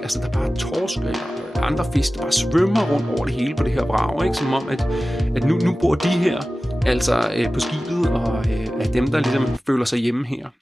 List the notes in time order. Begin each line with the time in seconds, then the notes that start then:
Already playing: A#3 D#4 F4 G4 D#5
0.15 A#1, closed hi-hat
0.33 A#3 D#4 F4 G4 C5, kick, closed hi-hat
0.56 closed hi-hat
0.74 clap, closed hi-hat
0.95 A#1 A#3 D#4 F4 G4 D#5, closed hi-hat
1.15 clap, closed hi-hat
1.37 closed hi-hat
1.54 A#2 A#3 D#4 F4 G4 C5, kick, closed hi-hat
1.77 A#1, closed hi-hat
1.96 kick, closed hi-hat
2.17 A#3 D#4 F4 G4 C5, closed hi-hat
2.36 A#1, closed hi-hat
2.58 A#2, closed hi-hat
2.76 A#3 D#4 F4 G4 D#5, clap, closed hi-hat
2.99 closed hi-hat
3.17 A#1, closed hi-hat
3.39 closed hi-hat
3.57 A#1 A#3 D4 F4 A4 D5, kick, closed hi-hat
3.79 closed hi-hat
3.98 closed hi-hat
4.19 A#1 A#3 D4 F4 A4 G5, closed hi-hat
4.38 clap, closed hi-hat
4.60 closed hi-hat
4.78 A#2 A#3 D4 F4 A4 D5, kick, closed hi-hat
5.01 A#1, closed hi-hat
5.20 A#2, kick, closed hi-hat
5.41 A#3 D4 F4 A4 D5, closed hi-hat
5.60 closed hi-hat
5.82 D2, closed hi-hat
6.00 A#3 D#4 F4 G4 D#5, clap, closed hi-hat
6.23 closed hi-hat
6.42 closed hi-hat
6.63 A#1, closed hi-hat
6.81 A#3 D#4 F4 G4 C5, kick, closed hi-hat
7.04 closed hi-hat
7.22 clap, closed hi-hat
7.43 A#1 A#3 D#4 F4 G4 D#5, closed hi-hat
7.63 clap, closed hi-hat
7.85 closed hi-hat
8.03 A#2 A#3 D#4 F4 G4 C5, kick, closed hi-hat
8.26 A#1, closed hi-hat
8.44 kick, closed hi-hat
8.66 A#3 D#4 F4 G4 C5, closed hi-hat
8.85 A#1, kick, closed hi-hat
9.07 A#2, closed hi-hat
9.25 A#3 D#4 F4 G4 D#5, clap, closed hi-hat
9.47 A#1, closed hi-hat